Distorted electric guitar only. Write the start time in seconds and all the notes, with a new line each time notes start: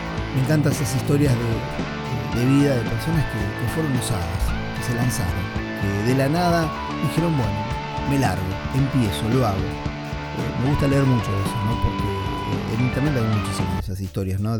Already playing: A2 E3 A3
0.18 A2 E3 A3
0.46 A2 E3
0.72 C3 G3 C4
1.00 A2 E3
1.25 A2 E3 A3
1.52 D3 A3 D4
1.79 D3 A3 D4
2.34 A2 E3 A3
2.60 A2 E3 A3
2.87 A2 E3 A3
3.14 A2 E3 A3
3.41 A2 E3 A3
3.68 A2 E3 A3
3.96 A2 E3 A3
4.22 A2 E3 A3
4.49 A2 E3 A3
4.76 A2 E3 A3
5.02 A2 E3 A3
5.28 A2 E3 A3
5.55 A2 E3 A3
5.81 A2 E3 A3
6.08 A2 E3 A3
6.36 A2 E3 A3
6.63 D3 A3 D4
6.90 D3 A3 D4
7.17 D3 A3 D4
7.44 D3 A3 D4
7.71 D3 A3 D4
7.98 D3 A3 D4
8.25 D3 A3 D4
8.52 D3 A3 D4
8.78 D3 A3 D4
9.05 D3 A3 D4
9.32 D3 A3 D4
9.58 D3 A3 D4
9.85 D3 A3 D4
10.12 D3 A3 D4
10.39 D3 A3 D4
10.66 D3 A3 D4
10.92 G2 D3 G3
11.20 G2 D3 G3
11.46 G2 D3 G3
11.73 G2 D3 G3
12.00 G2 D3 G3
12.27 G2 D3 G3
12.53 G2 D3 G3
12.80 G2 D3 G3
13.07 G2 D3 G3
13.33 G2 D3 G3
13.60 G2 D3 G3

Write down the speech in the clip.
Me encantan esas historias de, vida de personas que, fueron osadas, que se lanzaron, que de la nada dijeron, bueno, me largo, empiezo, lo hago. Eh, me gusta leer mucho de eso, ¿no? Porque en internet hay muchísimas de esas historias, ¿no?